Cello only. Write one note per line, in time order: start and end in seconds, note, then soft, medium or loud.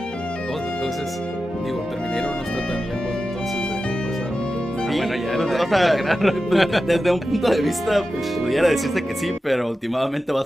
0.00 0.10 G3 soft
0.15 2.88 F3 soft
2.91 4.32 G3 medium
4.31 5.72 A#3 soft
5.73 6.71 G#3 soft
6.70 6.97 G3 soft
7.19 7.66 C4 medium
7.65 8.12 F4 medium
8.12 8.58 D#4 medium
8.58 8.83 C#4 medium
8.82 9.03 C4 medium
9.04 9.38 C#4 medium